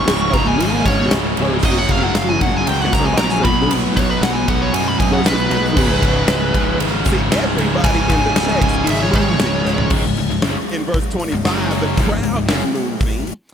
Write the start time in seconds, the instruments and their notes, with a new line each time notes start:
Already playing: lead electric guitar C#6
0.06 picked electric bass C#1, distorted electric guitar C#2 G#2 C#3, snare, ride
0.31 picked electric bass C#1, distorted electric guitar C#2 G#2 C#3, lead electric guitar A#5, kick, ride
0.47 lead electric guitar G#5
0.58 picked electric bass G#1, distorted electric guitar C#2 G#2 C#3, ride
0.85 picked electric bass G#1, distorted electric guitar C#2 G#2 C#3, lead electric guitar C#5, kick, ride
1.11 picked electric bass C#1, distorted electric guitar C#2 G#2 C#3, snare, ride
1.37 picked electric bass C#1, distorted electric guitar C#2 G#2 C#3, ride
1.63 picked electric bass F#1, distorted electric guitar F#2 C#3 F#3, lead electric guitar D#5, kick, crash
1.78 lead electric guitar F#5
1.88 distorted electric guitar F#2 C#3 F#3, lead electric guitar F5, kick, ride
2.03 lead electric guitar F#5
2.13 picked electric bass F#1, distorted electric guitar F#2 C#3 F#3, lead electric guitar F5, snare, ride
2.29 lead electric guitar G#5
2.39 picked electric bass F#1, distorted electric guitar F#2 C#3 F#3, lead electric guitar F#5, kick, ride
2.57 lead electric guitar G#5
2.65 picked electric bass C#2, distorted electric guitar F#2 C#3 F#3, lead electric guitar G5, ride
2.70 overdriven electric guitar F#3
2.81 lead electric guitar F#5
2.92 picked electric bass C#2, distorted electric guitar F#2 C#3 F#3, lead electric guitar A#5, kick, ride
3.06 lead electric guitar G#5
3.17 picked electric bass A#1, distorted electric guitar F#2 C#3 F#3, lead electric guitar A#5, snare, ride
3.31 lead electric guitar G#5
3.44 picked electric bass B1, distorted electric guitar B2 F#3 B3, lead electric guitar B5, kick, ride
3.69 picked electric bass B1, distorted electric guitar B2 F#3 B3, ride
3.96 distorted electric guitar B2 F#3 B3, lead electric guitar C#5, kick, snare, ride
4.11 lead electric guitar B4
4.21 picked electric bass B1, distorted electric guitar B2 F#3 B3, lead electric guitar F#5, snare, ride
4.33 lead electric guitar G#5
4.48 picked electric bass B1, distorted electric guitar B2 F#3 B3, lead electric guitar F#5, kick, ride
4.62 lead electric guitar C#5
4.73 picked electric bass F#2, distorted electric guitar B2 F#3 B3, lead electric guitar G#5, ride
4.88 lead electric guitar B5
4.99 picked electric bass F#2, distorted electric guitar B2 F#3 B3, lead electric guitar G#5, kick, ride
5.13 lead electric guitar F#5
5.25 picked electric bass B1, distorted electric guitar B2 F#3 B3, lead electric guitar B4, snare, ride
5.50 picked electric bass B1, distorted electric guitar B2 F#3 B3, ride
5.76 picked electric bass C#1, distorted electric guitar C#2 G#2 C#3, kick, crash
6.03 distorted electric guitar C#2 G#2 C#3, kick, snare, ride
6.28 picked electric bass C#1, distorted electric guitar C#2 G#2 C#3, snare, ride
6.54 picked electric bass C#1, distorted electric guitar C#2 G#2 C#3, kick, ride
6.79 picked electric bass G#1, distorted electric guitar C#2 G#2 C#3, ride
7.05 picked electric bass G#1, distorted electric guitar C#2 G#2 C#3, kick, ride
7.31 picked electric bass C#1, distorted electric guitar C#2 G#2 C#3, snare, ride
7.56 picked electric bass C#1, distorted electric guitar C#2 G#2 C#3, ride
7.82 picked electric bass C#1, distorted electric guitar C#2 G#2 C#3, lead electric guitar G#5, kick, ride
8.08 distorted electric guitar C#2 G#2 C#3, kick, snare, ride
8.36 picked electric bass C#1, distorted electric guitar C#2 G#2 C#3, snare, ride
8.61 picked electric bass C#1, distorted electric guitar C#2 G#2 C#3, kick, ride
8.87 picked electric bass G#1, distorted electric guitar C#2 G#2 C#3, lead electric guitar E5, ride
9.03 lead electric guitar C#5
9.13 picked electric bass G#1, distorted electric guitar C#2 G#2 C#3, lead electric guitar C#5, kick, ride
9.39 picked electric bass C#1, distorted electric guitar C#2 G#2 C#3, snare, ride
9.65 picked electric bass C#1, distorted electric guitar C#2 G#2 C#3, snare
9.78 floor tom
9.90 picked electric bass C#1, distorted electric guitar C#2 G#2, kick, crash
10.04 picked electric bass C#1, distorted electric guitar C#2 G#2
10.17 picked electric bass C#1, distorted electric guitar C#2 G#2, open hi-hat
10.30 picked electric bass C#1, distorted electric guitar C#2 G#2, snare
10.42 picked electric bass F#1, distorted electric guitar F#2 C#3, snare, open hi-hat
10.70 open hi-hat
10.94 kick, open hi-hat
11.20 open hi-hat
11.32 picked electric bass C#1, distorted electric guitar C#2 G#2
11.45 picked electric bass F#1, distorted electric guitar F#2 C#3 F#3, snare, open hi-hat
11.71 snare, open hi-hat
11.97 picked electric bass C#1, distorted electric guitar C#2 G#2, kick, open hi-hat
12.09 picked electric bass C#1, distorted electric guitar C#2 G#2
12.22 picked electric bass C#1, distorted electric guitar C#2 G#2, open hi-hat
12.35 picked electric bass C#1, distorted electric guitar C#2 G#2
12.49 picked electric bass F#1, distorted electric guitar F#2 C#3, snare, open hi-hat
12.75 open hi-hat
13.01 kick, open hi-hat
13.27 open hi-hat